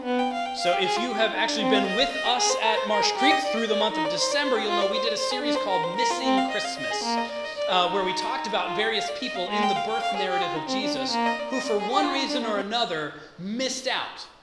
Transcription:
X:1
M:6/8
L:1/16
Q:3/8=76
K:Fdor
V:1 name="Violin"
=B, g f g f G A F G F E D | C f e f e G A c B c B A | G e d e d B E d c d c G | F d c d c A D c B c B F |
C f e f e A B, e d e d A | E6 F G f d e f | A, g f g f A G F E C D C | B, e d e d A G F E D B, C |]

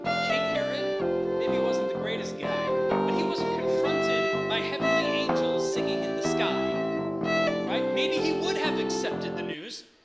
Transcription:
X:1
M:5/4
L:1/8
Q:1/4=126
K:F
V:1 name="Violin"
f e d2 c c4 z | d c B2 B c e3 z | e d c2 d2 e3 z | e d c2 A A4 z |]
V:2 name="Harp"
D A2 G F A2 F D F | C G2 F E G2 E C E | C A2 G E G2 E C E | D A2 G F A2 F D F |]
V:3 name="Picked electric bass" clef=bass
F,,,2 C,,2 F,,,2 C,,2 F,,,2 | E,,,2 G,,,2 E,,,2 G,,,2 G,,,2 | A,,,2 E,,2 A,,,2 E,, C,, A,,, G,,, | F,,,2 C,,2 F,,,2 C,,2 F,,,2 |]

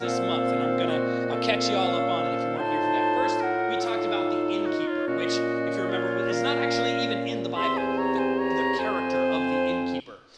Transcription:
X:1
M:6/8
L:1/16
Q:3/8=48
K:Fphr
V:1 name="Flute"
f4 e2 f6 | =a4 g2 f4 e d | e4 d2 f4- f z | c' a b a b2 a6 |]
V:2 name="Clarinet"
c6 =A2 d2 c2 | F12- | F8- F2 z2 | =G6 c6 |]
V:3 name="Oboe"
=A4 G2 A6 | c4 B2 =A4 G F | G4 F2 B4- B z | =e c d c d2 c6 |]
V:4 name="French horn"
C6 C3 D3 | E4- E z E6 | D6 D6 | C6 C6 |]
V:5 name="Bassoon" clef=bass
B,,12 | =A,,8- A,,2 z2 | B,,12 | =E,,6 F,,6 |]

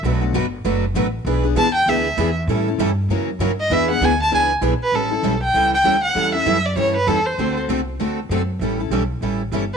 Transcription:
X:1
M:4/4
L:1/8
Q:"Swing" 1/4=196
K:Amix
V:1 name="Violin"
z8 | z2 a g e3 z | z6 z ^d | e f ^g a g z2 B |
A3 g2 g2 f- | f e2 d c B A =c- | =c z6 z | z8 |]
V:2 name="Steel-string acoustic guitar"
[B,,F,A,DF] [A,DF] [B,,F,A,DF] z [B,,F,A,DF] z [B,,F,A,DF] z | [E,B,D^G] [B,DG] [E,B,DG] z [E,B,DG] z [E,B,DG] z | [E,G,CEA] [CEA] [E,G,CEA] z [C,E,^A,CF] z [C,E,A,CF] z | [E,B,D^G] [B,DG] [E,B,DG] z [E,B,DG] z [E,B,DG] z |
[E,G,CEA] [CEA] [E,G,CEA] z [E,G,CEA] z [E,G,CEA] z | [E,G,CEA] [CEA] [E,G,CEA] z [E,G,CEA] z [E,G,CEA] z | [D,A,=CFA] [CFA] [D,A,CFA] z [D,A,CFA] z [D,A,CFA] z | [E,G,CEA] [CEA] [E,G,CEA] z [E,G,CEA] z [E,G,CEA] z |]
V:3 name="Steel-string acoustic guitar"
[B,,F,A,DFB] z [B,,F,A,DFB] z [B,,F,A,DFB] z [B,,F,A,DFB] z | [E,B,D^GB] z [E,B,DGB] z [E,B,DGB] z [E,B,DGB] z | [E,G,CEA] z [E,G,CEA] z [F,CE^A] z [F,CEA] z | [E,B,D^GB] z [E,B,DGB] z [E,B,DGB] z [E,B,DGB] z |
[E,G,CEA] z [E,G,CEA] z [E,G,CEA] z [E,G,CEA] z | [E,G,CEA] z [E,G,CEA] z [E,G,CEA] z [E,G,CEA] z | [D,A,=CFA] z [D,A,CFA] z [D,A,CFA] z [D,A,CFA] z | [E,G,CEA] z [E,G,CEA] z [E,G,CEA] z [E,G,CEA] z |]
V:4 name="Upright bass" clef=bass
B,,,2 G,,,2 F,,,2 A,,,2 | B,,,2 E,,2 D,,2 E,,2 | A,,2 G,,2 F,,2 G,,2 | E,,2 D,,2 C,,2 B,,, z |
A,,,2 B,,,2 C,,2 D,,2 | E,,2 F,,2 G,,2 E,,2 | D,,2 =C,,2 D,,2 F,,2 | A,,,2 B,,,2 A,,,2 G,,,2 |]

